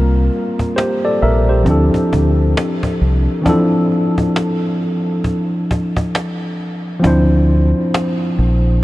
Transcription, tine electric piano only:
Already playing: G3 A#3 C4 F4 A#4
0.76 G4 C5
1.05 A4 D5
1.22 A#4 E5
1.49 G4 C5
1.63 F3 C4
1.67 D4 E4 A4
3.42 E3 C4 D4
3.47 F3 E4 A4
7.00 F3 C4 D4
7.05 E4 C5

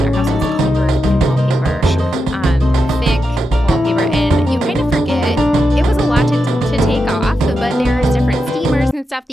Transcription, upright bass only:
Already playing: A1
0.42 D3
0.59 C2
1.04 C2
1.21 C3
1.66 D#2
1.83 F2
2.27 F2
2.45 C2
2.89 B1
3.07 A#1
3.51 A#1
3.68 A#2
4.13 A#1
4.30 F2
4.75 A#1
4.91 F2
5.36 A#1
5.53 B1
5.98 B1
6.16 B2
6.61 B1
6.78 G1
7.22 G1
7.40 D2
7.84 B1
8.01 C2
8.63 C2

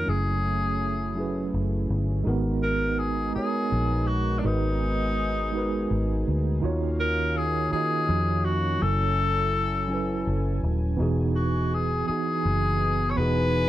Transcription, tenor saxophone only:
Already playing: A#4
0.09 G#4
2.63 A#4
2.99 G#4
3.35 G#4
4.07 F#4
4.39 D4
4.46 D#4
7.00 A#4
7.37 G#4
7.73 G#4
8.45 F#4
8.82 A4
11.36 F#4
11.74 G#4
12.07 G#4
13.11 C#5
13.17 B4

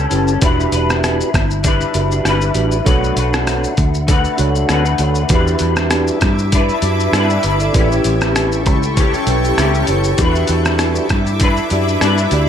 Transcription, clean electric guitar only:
Already playing: E3 G3 C#4 G4 A4
0.42 E3 G3 D4 E4 B4
0.72 E4 B4
0.76 D4
1.63 G3 D4 E4 B4
2.24 G3 D4 E4 B4
2.85 B2 F#3 A3 D4 F#4 B4
3.16 A3 D4 F#4 B4
4.07 A3 D4 F#4 B4
4.69 A3 D4 F#4 B4
5.29 E3 G3 D4
5.34 E4 B4
6.54 D4 E4 B4
7.13 G3 D4 E4
7.17 B4
7.73 A2 E3 G3
7.78 C#4 G4
8.96 E3 G3 C#4 G4
9.57 E3 G3 C#4 G4
10.18 E3 G3 D4
10.22 E4 B4
11.41 D4 E4 B4
12.01 G3 D4 E4 B4

